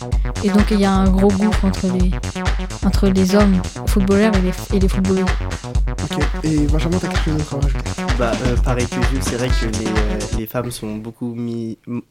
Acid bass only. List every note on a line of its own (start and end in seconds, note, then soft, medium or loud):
0.01 0.10 B2 medium
0.12 0.16 B2 medium
0.25 0.31 B2 loud
0.36 0.43 F#2 loud
0.48 0.61 F#3 loud
0.59 0.66 F#2 loud
0.71 0.78 F#3 loud
0.83 0.89 A2 medium
0.95 1.04 B2 medium
1.06 1.10 F#2 medium
1.18 1.25 B2 loud
1.30 1.36 F#2 loud
1.42 1.55 F#3 loud
1.53 1.60 F#2 loud
1.65 1.75 F#2 loud
1.76 1.81 E2 loud
1.89 1.98 B2 medium
2.00 2.04 B2 medium
2.12 2.18 B2 loud
2.23 2.30 F#2 loud
2.36 2.48 F#3 loud
2.47 2.54 F#2 loud
2.59 2.65 F#3 medium
2.70 2.77 A2 medium
2.82 2.92 B2 medium
2.94 2.98 F#2 medium
3.06 3.12 B2 loud
3.17 3.24 F#2 loud
3.29 3.42 F#3 loud
3.41 3.47 F#2 loud
3.53 3.62 F#2 loud
3.64 3.68 E2 loud
3.76 3.85 B2 medium
4.00 4.06 B2 loud
4.11 4.18 F#2 loud
4.23 4.36 F#3 loud
4.34 4.41 F#2 loud
4.46 4.53 F#3 loud
4.58 4.64 A2 medium
4.70 4.79 B2 medium
4.81 4.85 F#2 medium
4.93 5.00 B2 loud
5.05 5.11 F#2 loud
5.17 5.29 F#3 loud
5.28 5.35 F#2 loud
5.40 5.50 F#2 loud
5.51 5.55 E2 loud
5.64 5.73 B2 medium
5.75 5.79 B2 medium
5.87 5.93 B2 loud
5.98 6.05 F#2 loud
6.11 6.23 F#3 loud
6.22 6.29 F#2 loud
6.34 6.40 F#3 loud
6.45 6.52 A2 medium
6.57 6.67 B2 medium
6.69 6.73 F#2 medium
6.81 6.87 B2 loud
6.92 6.99 F#2 loud
7.04 7.17 F#3 loud
7.16 7.22 F#2 loud
7.28 7.37 F#2 loud
7.39 7.43 E2 loud
7.51 7.60 B2 medium
7.62 7.66 B2 medium
7.75 7.81 B2 loud
7.86 7.93 F#2 loud
7.98 8.11 F#3 loud
8.09 8.16 F#2 loud
8.21 8.28 F#3 loud
8.33 8.39 A2 medium
8.45 8.54 B2 medium
8.56 8.60 F#2 medium
8.68 8.75 B2 loud
8.80 8.86 F#2 loud
8.92 9.05 F#3 loud
9.03 9.10 F#2 loud
9.15 9.25 F#2 loud
9.26 9.31 E2 loud
9.39 9.48 B2 medium
9.50 9.54 B2 medium
9.62 9.68 B2 loud
9.73 9.80 F#2 loud
9.86 9.98 F#3 loud
9.97 10.04 F#2 loud
10.09 10.15 F#3 loud
10.20 10.27 A2 medium
10.32 10.39 B2 medium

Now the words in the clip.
et donc il y a un gros gouffre entre les entre les hommes footballeurs et les, et les footballeuses. Ok, et Benjamin, tu as quelque chose d'autre à rajouter? Bah, euh, pareil que Jules, c'est vrai que les, euh, les femmes sont beaucoup, mis,